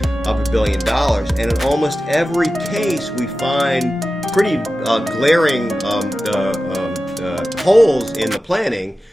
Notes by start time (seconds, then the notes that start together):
0.04 A#1 C#3 F3 A#3 C#4 F4 C#5, kick, closed hi-hat
0.25 closed hi-hat
0.46 closed hi-hat
0.66 A#1 C4 C5, kick, closed hi-hat
0.73 closed hi-hat
0.80 closed hi-hat
0.87 D#4 D#5, clap, closed hi-hat
1.08 A#1 C#4 C#5, kick
1.29 A#1, kick, cross-stick, closed hi-hat
1.36 closed hi-hat
1.43 closed hi-hat
1.50 A#1 C4 C5, kick, closed hi-hat
1.56 closed hi-hat
1.61 clap, closed hi-hat
1.66 closed hi-hat
1.71 C3 F3 G#3 F4 G4 G5, closed hi-hat
1.92 closed hi-hat
2.13 closed hi-hat
2.34 F4 F5, closed hi-hat
2.45 closed hi-hat
2.55 D#4 D#5, closed hi-hat
2.66 closed hi-hat
2.76 C#4 C#5, closed hi-hat
2.83 closed hi-hat
2.90 closed hi-hat
2.97 D#4 D#5, closed hi-hat
3.18 closed hi-hat
3.39 A#2 G3 D#4 F4 F5, closed hi-hat
3.60 closed hi-hat
3.81 closed hi-hat
4.02 D#4 D#5, closed hi-hat
4.23 G4 G5, closed hi-hat
4.28 closed hi-hat
4.34 closed hi-hat
4.39 closed hi-hat
4.45 D#4 D#5
4.65 C4 C5, closed hi-hat
4.86 C#4 C#5, closed hi-hat
5.06 C3 D#3 D#4 D#5, closed hi-hat
5.28 closed hi-hat
5.49 closed hi-hat
5.70 C#4 C#5, closed hi-hat
5.80 closed hi-hat
5.91 C4 C5, closed hi-hat
6.01 closed hi-hat
6.12 A#3 A#4, closed hi-hat
6.19 closed hi-hat
6.26 closed hi-hat
6.33 C4 C5, closed hi-hat
6.54 closed hi-hat
6.75 C#3 F3 A#3 C#4 F4 C#5, closed hi-hat
6.96 closed hi-hat
7.17 closed hi-hat
7.38 C4 C5, closed hi-hat
7.45 closed hi-hat
7.52 closed hi-hat
7.59 D#4 D#5, clap, closed hi-hat
7.80 C#4 C#5
8.01 closed hi-hat
8.08 closed hi-hat
8.15 closed hi-hat
8.22 C4 C5, closed hi-hat
8.27 closed hi-hat
8.32 clap, closed hi-hat